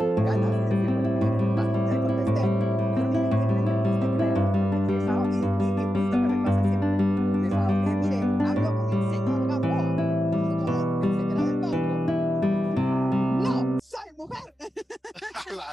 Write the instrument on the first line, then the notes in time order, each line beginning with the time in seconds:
nylon-string guitar
Already playing: F3 C4 F4
0.00 A4
0.17 A2
0.35 G3
0.52 E4
0.71 G3
0.88 C4
1.04 E4
1.21 A2
1.39 G3
1.57 E4
1.74 G3
1.91 C4
2.09 E4
2.27 A2
2.43 G3
2.61 E4
2.79 G3
2.96 C4
3.14 E4
3.31 A2
3.49 G3
3.66 E4
3.85 G3
4.01 C4
4.19 E4
4.35 G2
4.54 G3
4.72 D4
4.88 G3
5.07 B3
5.24 D4
5.42 G2
5.60 G3
5.77 D4
5.95 G3
6.13 B3
6.29 D4
6.46 G2
6.64 G3
6.82 D4
6.99 G3
7.17 B3
7.34 D4
7.51 G2
7.69 G3
7.86 D4
8.04 G3
8.22 B3
8.40 D4
8.56 A2
8.92 G3
9.27 C4
9.63 E3
9.98 E4
10.32 G3
10.67 B2
11.03 G3
11.38 D4
11.73 E3
12.08 E4
12.42 G3
12.76 C3
13.12 G3
13.47 B3